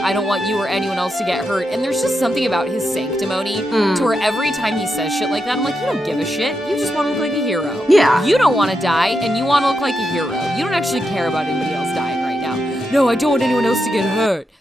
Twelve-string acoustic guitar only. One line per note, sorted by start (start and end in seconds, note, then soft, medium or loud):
0.00 0.10 F3 medium
0.00 0.11 C4 medium
0.00 0.10 G4 medium
0.09 0.41 C4 soft
0.09 0.39 G4 soft
0.09 0.38 A4 soft
0.40 0.52 C4 soft
0.40 0.52 G4 soft
0.40 0.52 A4 soft
0.52 0.70 F3 soft
0.52 0.71 C4 medium
0.52 0.70 G4 medium
0.52 0.69 A4 medium
0.70 0.82 C4 soft
0.70 0.82 G4 soft
0.70 0.82 A4 soft
0.82 1.30 F3 medium
0.82 1.31 C4 medium
0.82 1.31 G4 medium
0.82 1.30 A4 medium
1.31 1.41 C4 soft
1.31 1.41 G4 soft
1.31 1.41 A4 soft
1.42 1.69 F3 medium
1.42 1.70 C4 medium
1.42 1.70 G4 medium
1.42 1.72 A4 medium
1.70 1.89 F3 soft
1.70 1.90 C4 medium
1.70 1.90 G4 medium
1.70 1.89 A4 medium
1.90 2.01 C4 soft
1.90 2.01 G4 soft
1.90 2.02 A4 soft
2.02 2.30 F3 medium
2.02 2.31 C4 medium
2.02 2.31 G4 medium
2.02 2.32 A4 medium
2.31 2.50 F3 medium
2.31 2.50 C4 medium
2.31 2.48 G4 medium
2.31 2.47 A4 medium
2.48 2.80 C4 soft
2.48 2.79 G4 soft
2.48 2.78 A4 soft
2.79 2.91 C4 soft
2.79 2.92 G4 soft
2.79 2.92 A4 soft
2.91 3.10 F3 medium
2.91 3.10 C4 medium
2.91 3.09 G4 medium
2.91 3.09 A4 medium
3.10 3.22 C4 soft
3.10 3.22 G4 soft
3.10 3.22 A4 medium
3.22 3.52 F3 medium
3.22 3.53 C4 medium
3.22 3.53 G4 medium
3.22 3.53 A4 medium
3.54 4.13 D3 medium
3.54 4.12 A3 medium
3.54 4.13 D4 medium
3.54 4.14 F#4 medium
3.54 4.14 A4 medium
4.13 4.31 A3 soft
4.13 4.32 D4 medium
4.13 4.32 F#4 medium
4.13 4.32 A4 medium
4.33 4.44 D4 soft
4.33 4.44 F#4 soft
4.33 4.44 A4 soft
4.44 4.73 D3 medium
4.44 4.74 A3 medium
4.44 4.74 D4 medium
4.44 4.74 F#4 medium
4.44 4.74 A4 medium
4.75 4.92 A3 soft
4.75 4.92 D4 medium
4.75 4.93 F#4 soft
4.75 4.91 A4 medium
4.92 5.22 D4 soft
4.92 5.22 F#4 soft
4.92 5.20 A4 soft
5.21 5.32 D4 soft
5.21 5.33 F#4 soft
5.21 5.33 A4 soft
5.32 5.50 A3 medium
5.32 5.51 D4 medium
5.32 5.51 F#4 medium
5.32 5.50 A4 medium
5.51 5.63 D4 soft
5.51 5.63 F#4 soft
5.51 5.63 A4 soft
5.63 6.11 D3 medium
5.63 6.11 A3 medium
5.63 6.11 D4 medium
5.63 6.10 F#4 medium
5.63 6.09 A4 medium
6.10 6.21 D4 soft
6.10 6.21 F#4 soft
6.10 6.22 A4 soft
6.21 6.52 D3 medium
6.21 6.51 A3 medium
6.21 6.51 D4 medium
6.21 6.52 F#4 medium
6.21 6.53 A4 medium
6.52 6.70 A3 medium
6.52 6.71 D4 medium
6.52 6.71 F#4 medium
6.52 6.69 A4 soft
6.70 6.81 D4 soft
6.70 6.83 F#4 soft
6.70 6.82 A4 soft
6.82 7.12 D3 medium
6.82 7.11 A3 medium
6.82 7.12 D4 medium
6.82 7.13 F#4 medium
6.82 7.13 A4 medium
7.12 7.30 A3 medium
7.12 7.31 D4 medium
7.12 7.31 F#4 medium
7.12 7.29 A4 medium
7.30 7.61 D4 soft
7.30 7.61 F#4 soft
7.30 7.60 A4 medium
7.61 7.71 D4 soft
7.61 7.73 F#4 soft
7.61 7.73 A4 soft
7.72 7.90 A3 medium
7.72 7.90 D4 medium
7.72 7.90 F#4 medium
7.72 7.90 A4 medium
7.91 8.01 D4 soft
7.91 8.01 F#4 soft
7.91 8.02 A4 medium
8.01 8.50 D3 medium
8.01 8.50 A3 medium
8.01 8.50 D4 medium
8.01 8.49 F#4 medium
8.01 8.48 A4 medium
8.49 8.62 D4 soft
8.49 8.62 F#4 medium
8.49 8.62 A4 medium
8.61 8.92 C3 medium
8.61 8.90 F3 medium
8.61 8.90 C4 medium
8.61 8.91 F4 medium
8.61 8.92 G4 medium
8.91 9.10 F3 medium
8.91 9.10 C4 medium
8.91 9.10 F4 medium
8.91 9.08 G4 medium
9.10 9.19 C4 soft
9.10 9.20 F4 soft
9.10 9.21 G4 soft
9.20 9.51 C3 medium
9.20 9.49 F3 medium
9.20 9.50 C4 medium
9.20 9.51 F4 medium
9.20 9.51 G4 medium
9.50 9.69 F3 medium
9.50 9.69 C4 medium
9.50 9.68 F4 medium
9.50 9.66 G4 medium
9.68 9.99 C4 soft
9.68 9.98 F4 soft
9.68 9.97 G4 soft
9.98 10.09 C4 soft
9.98 10.09 F4 soft
9.98 10.10 G4 soft
10.09 10.29 F3 medium
10.09 10.29 C4 medium
10.09 10.29 F4 medium
10.09 10.28 G4 medium
10.29 10.40 C4 soft
10.29 10.41 F4 soft
10.29 10.41 G4 soft
10.40 10.89 C3 medium
10.40 10.89 F3 medium
10.40 10.89 C4 medium
10.40 10.89 F4 medium
10.40 10.87 G4 medium
10.88 10.99 C4 soft
10.88 11.00 F4 soft
10.88 11.00 G4 soft
10.99 11.31 C3 medium
10.99 11.29 F3 medium
10.99 11.30 C4 medium
10.99 11.31 F4 medium
10.99 11.31 G4 medium
11.30 11.49 F3 soft
11.30 11.49 C4 medium
11.30 11.49 F4 medium
11.30 11.48 G4 medium
11.49 11.61 C4 soft
11.49 11.61 F4 soft
11.49 11.61 G4 soft
11.61 11.91 C3 medium
11.61 11.90 F3 medium
11.61 11.91 C4 medium
11.61 11.92 F4 medium
11.61 11.92 G4 medium
11.91 12.09 F3 medium
11.91 12.10 C4 medium
11.91 12.09 F4 medium
11.91 12.08 G4 medium
12.09 12.40 C4 soft
12.09 12.40 F4 soft
12.09 12.39 G4 medium
12.40 12.50 C4 soft
12.40 12.51 F4 soft
12.40 12.52 G4 medium
12.51 12.69 F3 medium
12.51 12.70 C4 medium
12.51 12.69 F4 medium
12.51 12.67 G4 medium
12.68 12.79 C4 soft
12.68 12.80 F4 soft
12.68 12.80 G4 medium
12.79 13.28 C3 medium
12.79 13.29 F3 medium
12.79 13.29 C4 medium
12.79 13.28 F4 medium
12.79 13.27 G4 medium
13.28 13.39 C4 soft
13.28 13.39 F4 soft
13.28 13.39 G4 medium
13.38 13.70 C3 medium
13.38 13.68 G3 medium
13.38 13.70 A#3 medium
13.38 13.71 D#4 medium
13.38 13.71 G4 medium
13.70 13.99 G3 medium
13.70 13.99 A#3 medium
13.70 13.98 D#4 medium
13.70 14.00 G4 medium
13.99 14.26 C3 medium
13.99 14.26 G3 medium
13.99 14.26 A#3 medium
13.99 14.26 D#4 medium
13.99 14.26 G4 medium